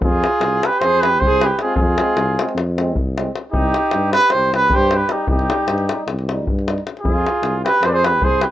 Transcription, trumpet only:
0.03 0.67 G#4 loud
0.66 0.82 B4 loud
0.81 1.03 C5 loud
1.01 1.22 B4 loud
1.20 1.44 C5 loud
1.42 1.59 B4 medium
1.61 1.77 G#4 medium
1.77 2.53 G#4 medium
3.52 4.10 G4 loud
4.12 4.33 B4 loud
4.32 4.53 C5 loud
4.55 4.77 B4 loud
4.75 4.98 C5 loud
4.96 5.13 B4 medium
5.12 5.28 G4 medium
5.31 6.05 G4 medium
7.00 7.59 G#4 medium
7.65 7.87 B4 loud
7.85 7.89 C5 loud
7.85 7.96 D5 medium
7.94 8.07 C5 loud
8.05 8.26 B4 loud
8.24 8.43 C5 medium
8.42 8.51 B4 medium

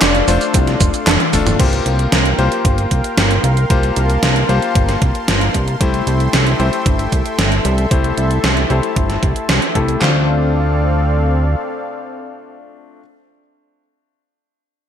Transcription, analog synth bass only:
0.01 0.23 F1 medium
0.28 0.39 F1 loud
0.54 0.76 C2 loud
0.81 0.91 F1 loud
1.07 1.18 F1 medium
1.33 1.55 F1 loud
1.60 1.81 C2 medium
1.86 2.07 C2 medium
2.12 2.34 C2 medium
2.39 2.49 C2 loud
2.65 2.86 G1 loud
2.91 3.02 C2 loud
3.17 3.39 G1 loud
3.44 3.65 C2 loud
3.70 3.92 C2 medium
3.97 4.18 C2 medium
4.23 4.44 C2 medium
4.49 4.60 C2 loud
4.75 4.97 G1 loud
5.02 5.13 C2 loud
5.28 5.50 G1 loud
5.54 5.76 C2 loud
5.81 6.02 C2 medium
6.07 6.29 C2 medium
6.33 6.55 C2 medium
6.60 6.70 C2 loud
6.86 7.07 G1 medium
7.12 7.23 C2 medium
7.39 7.60 G1 loud
7.65 7.87 C2 loud
7.91 8.13 C2 medium
8.18 8.39 C2 medium
8.44 8.65 C2 medium
8.70 8.81 C2 loud
8.96 9.18 G1 loud
9.23 9.34 C2 loud
9.49 9.60 C2 medium
9.75 9.97 C2 medium
10.02 11.56 D2 medium

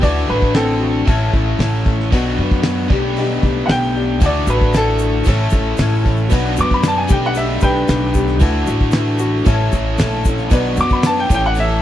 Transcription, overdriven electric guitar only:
0.01 1.05 D3 medium
0.01 1.06 D4 medium
0.01 1.07 F#4 medium
0.01 1.07 A4 loud
1.06 2.10 A2 medium
1.06 2.10 A3 medium
1.06 2.11 C#4 medium
1.06 2.11 E4 medium
1.06 2.12 A4 loud
2.11 2.89 B2 medium
2.11 2.89 F#3 medium
2.11 2.87 B3 medium
2.11 2.89 D4 medium
2.11 2.90 F#4 medium
2.11 2.90 B4 medium
2.88 4.19 B3 medium
2.88 4.20 D4 medium
2.88 4.20 G4 medium
2.88 4.21 B4 medium
4.20 5.25 D3 medium
4.20 5.25 D4 medium
4.20 5.25 F#4 loud
4.20 5.26 A4 medium
5.25 6.29 A2 medium
5.25 6.30 A3 medium
5.25 6.30 C#4 medium
5.25 6.31 E4 loud
5.25 6.31 A4 medium
6.30 7.08 B2 medium
6.30 7.08 F#3 medium
6.30 7.06 B3 medium
6.30 7.08 D4 medium
6.30 7.09 F#4 loud
6.30 7.09 B4 medium
7.07 8.39 B3 medium
7.07 8.39 D4 medium
7.07 8.40 G4 medium
7.12 8.41 B4 medium
8.40 9.44 D3 medium
8.40 9.44 D4 medium
8.40 9.45 F#4 loud
8.40 9.46 A4 loud
9.44 10.49 A2 medium
9.44 10.50 A3 medium
9.44 10.50 C#4 medium
9.44 10.50 E4 medium
9.49 10.51 A4 medium
10.50 11.28 B2 medium
10.50 11.29 F#3 loud
10.50 11.29 B3 loud
10.50 11.29 D4 medium
10.50 11.30 F#4 loud
11.29 11.81 A2 medium
11.29 11.81 E3 loud
11.29 11.81 A3 loud
11.29 11.81 C#4 loud
11.29 11.81 A4 loud

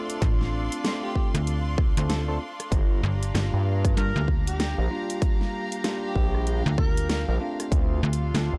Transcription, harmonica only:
1.03 1.11 G4 medium
1.16 1.28 G4 medium
2.09 2.21 A4 medium
2.28 2.36 A4 medium
3.97 4.25 A#4 loud
4.47 4.74 G4 medium
6.04 6.47 G4 loud
6.78 7.07 A#4 loud
7.09 7.22 A#4 medium
7.29 7.36 A#4 medium

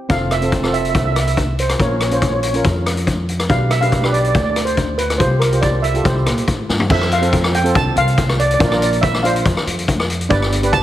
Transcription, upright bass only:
0.10 0.91 F1 loud
0.95 1.76 C2 medium
1.80 2.61 A#1 medium
2.65 3.46 F2 loud
3.50 4.31 B1 loud
4.35 5.16 D2 medium
5.20 6.01 C2 medium
6.05 6.25 C2 medium
6.27 6.46 A#2 medium
6.48 6.67 A2 medium
6.69 6.88 G2 medium
6.90 7.71 F2 loud
7.75 7.85 C2 loud
7.96 8.56 C2 medium
8.60 9.41 A#1 loud
9.45 9.56 F2 loud
9.66 10.26 F2 medium
10.30 10.83 G1 loud

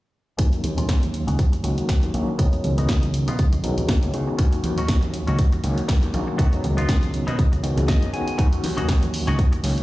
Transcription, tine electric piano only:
0.38 1.61 D#3 medium
0.38 1.61 F#3 medium
0.38 1.61 A#3 medium
0.38 1.61 C#4 medium
1.63 2.11 D#3 medium
1.63 2.11 F#3 medium
1.63 2.11 A#3 medium
1.63 2.11 C#4 medium
1.63 2.11 F#4 medium
2.14 2.36 D#3 medium
2.14 2.36 F#3 medium
2.14 2.36 A#3 medium
2.14 2.36 C#4 medium
2.14 2.37 F#4 medium
2.38 3.61 D#3 medium
2.38 3.62 F#3 medium
2.38 3.61 G#3 medium
2.38 3.61 B3 medium
2.38 3.62 C#4 medium
3.63 4.11 D#3 medium
3.63 4.11 F#3 medium
3.63 4.11 G#3 medium
3.63 4.11 B3 medium
3.63 4.11 C#4 medium
4.13 4.36 D#3 medium
4.13 4.36 G#3 medium
4.13 4.36 B3 medium
4.13 4.36 C#4 medium
4.13 4.36 F#4 medium
4.38 5.61 D#3 medium
4.38 5.61 C#4 medium
5.63 6.11 D#3 medium
5.63 6.11 F#3 medium
5.63 6.11 A#3 medium
5.63 6.11 C#4 medium
5.63 6.11 F#4 loud
6.13 6.36 D#3 medium
6.13 6.36 F#3 medium
6.13 6.36 A#3 medium
6.13 6.36 C#4 medium
6.13 6.36 F#4 medium
6.38 7.61 D#3 medium
6.38 7.62 F#3 loud
6.38 7.61 G#3 medium
6.38 7.61 B3 medium
6.38 7.61 C#4 medium
7.63 8.11 D#3 medium
7.63 8.11 G#3 medium
7.63 8.11 B3 medium
7.63 8.11 C#4 medium
7.63 8.11 F#4 loud
8.13 8.36 D#3 medium
8.13 8.36 G#3 medium
8.13 8.36 B3 medium
8.13 8.36 C#4 medium
8.13 8.36 F#4 medium
8.38 9.61 D#3 medium
8.38 9.61 F#3 medium
8.38 9.61 A#3 medium
8.38 9.61 C#4 medium
8.38 9.62 F#4 medium
9.64 9.83 D#3 medium
9.64 9.83 F#3 medium
9.64 9.83 A#3 medium
9.64 9.83 C#4 medium

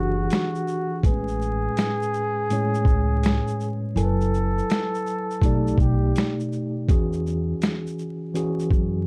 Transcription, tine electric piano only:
0.00 1.06 E3 medium
0.00 1.05 D4 medium
0.00 1.06 F#4 medium
0.00 1.05 G4 medium
0.00 1.05 G#4 loud
1.03 2.14 A2 medium
1.03 2.14 G#3 medium
1.03 1.13 B3 soft
1.03 2.15 B4 medium
1.11 2.18 C#4 medium
2.50 3.60 A2 medium
2.50 3.61 G#3 medium
2.50 3.61 C#4 medium
2.50 3.62 C#5 medium
3.95 5.06 F#3 medium
3.95 5.06 E4 medium
3.95 5.07 A4 medium
3.95 4.06 A#4 medium
3.95 5.07 G#5 medium
4.04 5.11 B4 medium
5.43 6.53 B2 medium
5.43 6.53 A3 medium
5.43 6.54 D#4 medium
5.43 6.54 G4 medium
5.43 6.54 D5 medium
6.88 7.99 E3 medium
6.88 7.99 C#4 medium
6.88 8.00 F#4 medium
6.88 8.00 G#4 loud
8.34 9.07 E3 medium
8.34 9.07 C#4 medium
8.34 9.07 F#4 medium
8.34 9.07 G#4 medium

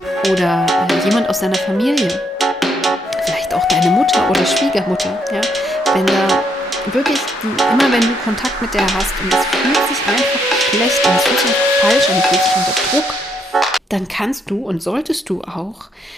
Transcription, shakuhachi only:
0.03 0.48 C#5 loud
0.46 0.88 F#5 loud
0.89 1.00 D5 loud
1.00 1.55 D#5 loud
1.54 1.77 C#5 medium
1.75 1.97 B4 medium
1.97 2.38 C#5 medium
3.06 3.46 E5 medium
3.49 4.31 F#5 loud
4.36 4.80 E5 loud
4.36 4.40 F#5 loud
4.78 5.23 D#5 medium
5.22 5.67 C#5 loud
5.65 5.88 D#5 medium
5.87 6.03 C5 medium
6.03 6.73 C#5 medium
10.18 10.38 C#5 medium
10.40 10.84 B4 medium
10.83 10.88 D#5 medium
10.87 11.27 C#5 medium
11.26 11.49 B4 medium
11.47 12.13 C#5 loud
12.12 12.77 F#5 loud

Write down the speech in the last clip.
oder äh, jemand aus deiner Familie. Vielleicht auch deine Mutter oder Schwiegermutter, ja. Wenn da wirklich die, immer wenn du Kontakt mit der hast und das fühlt sich einfach schlecht an, es fühlt sich einfach falsch an, du fühlst dich unter Druck, dann kannst du und solltest du auch,